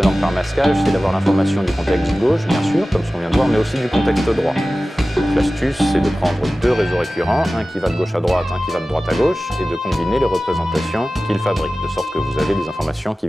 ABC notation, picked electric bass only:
X:1
M:4/4
L:1/16
Q:1/4=73
K:Ador
V:1 name="Picked electric bass" clef=bass
A,,,3 A,,,2 G,,3 C,,2 z A,,2 z A,,, z | A,,,2 z C,,2 C,2 z A,,,4 C,, F,,, G,,, A,,, | A,,,2 z E,,2 z A,,2 F,,,2 z A,,,2 z A,,, z | A,,,2 z E,,2 z A,,2 F,,,2 z A,,,2 z A,,, z |]